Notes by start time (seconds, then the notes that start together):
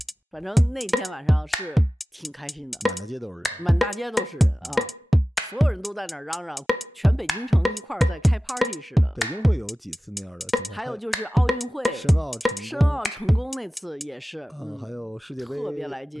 0.01 closed hi-hat
0.09 closed hi-hat
0.57 kick, closed hi-hat
0.81 closed hi-hat
0.89 closed hi-hat
0.93 cross-stick, closed hi-hat
1.05 closed hi-hat
1.29 kick
1.53 finger snap, closed hi-hat
1.77 kick
2.01 closed hi-hat
2.25 closed hi-hat
2.49 closed hi-hat
2.73 closed hi-hat
2.81 closed hi-hat
2.85 cross-stick, closed hi-hat
2.97 closed hi-hat
3.45 finger snap, closed hi-hat
3.69 kick
3.81 cross-stick
3.93 closed hi-hat
4.17 cross-stick, closed hi-hat
4.41 kick, closed hi-hat
4.65 closed hi-hat
4.73 closed hi-hat
4.77 cross-stick, closed hi-hat
4.89 closed hi-hat
5.13 kick
5.37 finger snap, closed hi-hat
5.61 kick
5.85 closed hi-hat
6.09 closed hi-hat
6.33 closed hi-hat
6.57 closed hi-hat
6.69 cross-stick
6.81 closed hi-hat
7.05 kick
7.29 finger snap, closed hi-hat
7.53 kick
7.65 cross-stick
7.77 closed hi-hat
8.01 kick, cross-stick, closed hi-hat
8.25 kick, closed hi-hat
8.49 closed hi-hat
8.57 closed hi-hat
8.61 cross-stick, closed hi-hat
8.73 closed hi-hat
8.97 kick
9.21 finger snap, closed hi-hat
9.45 kick
9.69 closed hi-hat
9.93 closed hi-hat
10.17 closed hi-hat
10.41 closed hi-hat
10.49 closed hi-hat
10.53 cross-stick, closed hi-hat
10.65 closed hi-hat
11.13 finger snap, closed hi-hat
11.37 kick
11.49 cross-stick
11.61 closed hi-hat
11.85 cross-stick, closed hi-hat
12.09 kick, closed hi-hat
12.33 closed hi-hat
12.41 closed hi-hat
12.45 cross-stick, closed hi-hat
12.57 closed hi-hat
12.81 kick
13.05 finger snap, closed hi-hat
13.29 kick
13.53 closed hi-hat
13.77 closed hi-hat
14.01 closed hi-hat